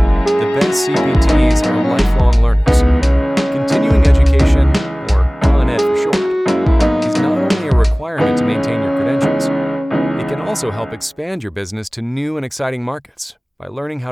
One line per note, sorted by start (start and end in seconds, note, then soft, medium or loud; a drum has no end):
0.00 0.19 F#1 loud
0.00 0.72 F#2 loud
0.00 0.72 G#3 medium
0.00 0.73 A#3 medium
0.00 0.73 C#4 medium
0.00 0.73 E4 loud
0.00 2.65 G#4 medium
0.00 1.29 E5 medium
0.00 1.28 F#5 medium
0.00 2.65 A#5 medium
0.25 0.57 G#4 medium
0.25 closed hi-hat medium
0.61 1.12 F#4 medium
0.61 snare loud
0.61 closed hi-hat medium
0.94 1.29 F#2 loud
0.94 1.30 G#3 medium
0.94 1.27 A#3 medium
0.94 1.30 C#4 loud
0.94 1.31 E4 loud
0.94 closed hi-hat medium
1.15 1.27 G#1 medium
1.15 1.28 E4 medium
1.15 kick loud
1.28 1.57 G#1 loud
1.28 1.51 G#2 loud
1.28 1.51 F#3 medium
1.28 1.52 A#3 medium
1.28 1.52 B3 medium
1.28 1.81 D#4 medium
1.28 1.52 D#4 loud
1.28 2.66 A#4 medium
1.28 2.66 F#5 medium
1.28 closed hi-hat loud
1.51 closed hi-hat medium
1.63 2.28 G#2 medium
1.63 2.28 F#3 medium
1.63 2.29 A#3 medium
1.63 2.29 B3 medium
1.63 2.29 D#4 loud
1.63 closed hi-hat medium
1.84 1.97 C#4 medium
1.99 2.26 F#1 medium
1.99 snare loud
1.99 closed hi-hat medium
2.20 kick loud
2.33 2.61 G#1 medium
2.33 closed hi-hat medium
2.66 3.63 C#2 loud
2.66 2.95 C#2 loud
2.66 3.64 E3 medium
2.66 3.64 G#3 medium
2.66 2.99 B3 loud
2.66 3.65 B3 medium
2.66 3.65 D#4 loud
2.66 kick loud
2.66 closed hi-hat medium
3.02 3.18 B1 loud
3.02 4.90 C#4 medium
3.02 closed hi-hat medium
3.37 snare loud
3.37 closed hi-hat medium
3.70 4.20 C#2 loud
3.70 4.20 E3 medium
3.70 4.21 G#3 medium
3.70 4.21 B3 medium
3.70 4.22 D#4 loud
3.70 closed hi-hat medium
3.91 4.70 C#2 medium
3.91 kick loud
4.05 kick loud
4.05 closed hi-hat loud
4.26 closed hi-hat medium
4.39 5.36 C#2 medium
4.39 5.36 E3 medium
4.39 5.37 G#3 medium
4.39 5.37 B3 medium
4.39 5.37 D#4 loud
4.39 kick loud
4.39 closed hi-hat medium
4.75 snare loud
4.75 closed hi-hat medium
5.09 5.25 B1 medium
5.09 closed hi-hat medium
5.41 6.23 F#2 loud
5.41 6.24 G#3 medium
5.41 6.24 A#3 medium
5.41 6.25 C#4 medium
5.41 6.25 E4 loud
5.41 kick loud
5.41 closed hi-hat medium
5.78 6.09 G#4 loud
5.78 closed hi-hat medium
6.12 6.64 F#4 medium
6.12 snare loud
6.12 closed hi-hat medium
6.46 6.81 F#2 loud
6.46 6.81 G#3 medium
6.46 6.79 A#3 medium
6.46 6.82 C#4 loud
6.46 6.82 E4 loud
6.46 closed hi-hat medium
6.66 6.80 E4 medium
6.66 kick loud
6.79 7.03 G#2 loud
6.79 7.03 F#3 medium
6.79 7.03 A#3 medium
6.79 7.04 B3 medium
6.79 7.33 D#4 loud
6.79 7.04 D#4 loud
6.79 closed hi-hat loud
7.02 closed hi-hat medium
7.14 7.79 G#2 medium
7.14 7.80 F#3 medium
7.14 7.80 A#3 medium
7.14 7.81 B3 medium
7.14 7.81 D#4 loud
7.14 closed hi-hat medium
7.36 7.49 C#4 medium
7.50 snare loud
7.50 closed hi-hat medium
7.71 kick loud
7.84 closed hi-hat medium
8.18 9.15 C#2 loud
8.18 9.16 E3 medium
8.18 9.16 G#3 medium
8.18 9.16 B3 medium
8.18 8.51 B3 loud
8.18 9.17 D#4 loud
8.55 10.43 C#4 medium
9.21 9.72 C#2 medium
9.21 9.72 E3 loud
9.21 9.72 G#3 medium
9.21 9.73 B3 medium
9.21 9.73 D#4 loud
9.91 10.88 C#2 medium
9.91 10.88 E3 medium
9.91 10.89 G#3 medium
9.91 10.89 B3 medium
9.91 10.89 D#4 loud